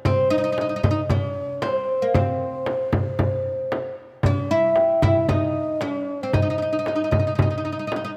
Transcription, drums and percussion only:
0.05 frame drum, darbuka dum
0.19 darbuka ka
0.58 darbuka tek, frame drum
0.84 darbuka dum, frame drum
1.09 frame drum, darbuka dum
1.24 darbuka ka
1.37 darbuka ka
1.62 darbuka tek, frame drum
2.14 frame drum, darbuka dum
2.29 darbuka ka
2.66 darbuka tek, frame drum
2.93 frame drum, darbuka dum
3.19 frame drum, darbuka dum
3.33 darbuka ka
3.46 darbuka ka
3.72 darbuka tek, frame drum
4.23 frame drum, darbuka dum
4.38 darbuka ka
4.76 darbuka tek, frame drum
5.02 frame drum, darbuka dum
5.29 frame drum, darbuka dum
5.43 darbuka ka
5.57 darbuka ka
5.81 darbuka tek, frame drum
6.33 frame drum, darbuka dum
6.49 darbuka ka
6.86 darbuka tek, frame drum
7.12 frame drum, darbuka dum
7.39 frame drum, darbuka dum
7.52 darbuka ka
7.66 darbuka ka
7.92 darbuka tek, frame drum

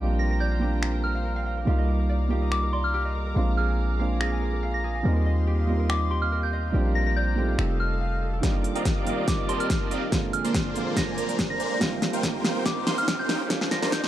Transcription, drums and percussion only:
0.83 finger snap
2.52 finger snap
4.21 finger snap
5.90 finger snap
7.59 finger snap
8.43 kick, snare, closed hi-hat
8.64 closed hi-hat
8.76 closed hi-hat
8.85 kick, snare, closed hi-hat
9.07 closed hi-hat
9.28 kick, snare, closed hi-hat
9.49 closed hi-hat
9.60 closed hi-hat
9.70 kick, snare, closed hi-hat
9.91 closed hi-hat
10.12 kick, snare, closed hi-hat
10.33 closed hi-hat
10.45 closed hi-hat
10.54 kick, snare, closed hi-hat
10.76 closed hi-hat
10.97 kick, snare, closed hi-hat
11.18 closed hi-hat
11.29 closed hi-hat
11.39 kick, snare, closed hi-hat
11.60 closed hi-hat
11.81 kick, snare, closed hi-hat
12.02 snare, closed hi-hat
12.13 closed hi-hat
12.23 kick, snare, closed hi-hat
12.45 snare, closed hi-hat
12.66 kick, snare, closed hi-hat
12.87 snare, closed hi-hat
12.98 closed hi-hat
13.08 kick, snare, closed hi-hat
13.29 snare, closed hi-hat
13.50 kick, snare, closed hi-hat
13.61 snare
13.71 snare, closed hi-hat
13.82 snare, closed hi-hat
13.92 kick, snare, closed hi-hat
14.04 snare

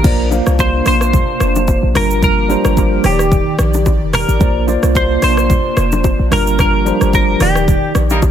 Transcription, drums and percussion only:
0.04 kick, crash, low conga, shaker
0.32 low bongo, shaker
0.47 cross-stick, shaker
0.59 kick, high bongo, shaker
0.86 cross-stick, open hi-hat, shaker
1.01 cross-stick, shaker
1.13 kick, low conga, shaker
1.40 cross-stick, shaker
1.56 low bongo, shaker
1.68 kick, high bongo, shaker
1.95 cross-stick, open hi-hat, low conga, shaker
2.11 shaker
2.22 kick, low conga, shaker
2.50 low bongo, shaker
2.65 cross-stick, shaker
2.77 kick, high bongo, shaker
3.04 cross-stick, open hi-hat, shaker
3.19 cross-stick, shaker
3.32 kick, low conga, shaker
3.59 cross-stick, shaker
3.74 low bongo, shaker
3.86 kick, high bongo, shaker
4.13 cross-stick, open hi-hat, low conga, shaker
4.29 shaker
4.41 kick, low conga, shaker
4.68 low bongo, shaker
4.83 cross-stick, shaker
4.95 kick, high bongo, shaker
5.22 cross-stick, open hi-hat, shaker
5.37 cross-stick, shaker
5.50 kick, low conga, shaker
5.77 cross-stick, shaker
5.92 low bongo, shaker
6.04 kick, high bongo, shaker
6.32 cross-stick, open hi-hat, low conga, shaker
6.47 shaker
6.59 kick, cross-stick, low conga, shaker
6.86 low bongo, shaker
7.01 cross-stick, shaker
7.13 kick, high bongo, shaker
7.40 cross-stick, open hi-hat, shaker
7.55 cross-stick, shaker
7.68 kick, low conga, shaker
7.95 cross-stick, shaker
8.10 low bongo, shaker
8.22 kick, high bongo, shaker

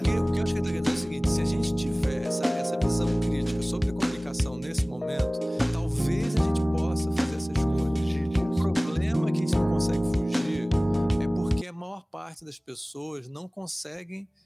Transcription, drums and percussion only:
0.05 kick, closed hi-hat
0.27 closed hi-hat
0.46 closed hi-hat
0.67 closed hi-hat
0.85 snare, clap, closed hi-hat
1.24 kick, closed hi-hat
1.46 closed hi-hat
1.63 closed hi-hat
1.86 closed hi-hat
2.03 kick, closed hi-hat
2.25 closed hi-hat
2.43 snare, clap, closed hi-hat
2.64 closed hi-hat
2.82 kick, closed hi-hat
3.04 snare, closed hi-hat
3.22 closed hi-hat
3.43 snare, closed hi-hat
3.62 closed hi-hat
3.82 kick, closed hi-hat
4.00 snare, clap, closed hi-hat
4.22 closed hi-hat
4.40 kick, closed hi-hat
4.62 closed hi-hat
4.78 kick, closed hi-hat
5.19 kick, closed hi-hat
5.41 closed hi-hat
5.59 snare, clap, closed hi-hat
5.98 closed hi-hat
6.20 snare, closed hi-hat
6.37 kick, closed hi-hat
6.59 closed hi-hat
6.78 closed hi-hat
7.00 closed hi-hat
7.16 snare, clap, closed hi-hat
7.38 closed hi-hat
7.56 kick, closed hi-hat
7.78 closed hi-hat
7.96 closed hi-hat
8.35 kick, closed hi-hat
8.57 closed hi-hat
8.75 snare, clap, closed hi-hat
9.14 closed hi-hat
9.36 closed hi-hat
9.53 kick, closed hi-hat
9.93 closed hi-hat
10.14 kick, closed hi-hat
10.33 snare, clap, closed hi-hat
10.54 closed hi-hat
10.72 kick, closed hi-hat
10.94 closed hi-hat
11.10 kick, closed hi-hat
11.51 kick, closed hi-hat

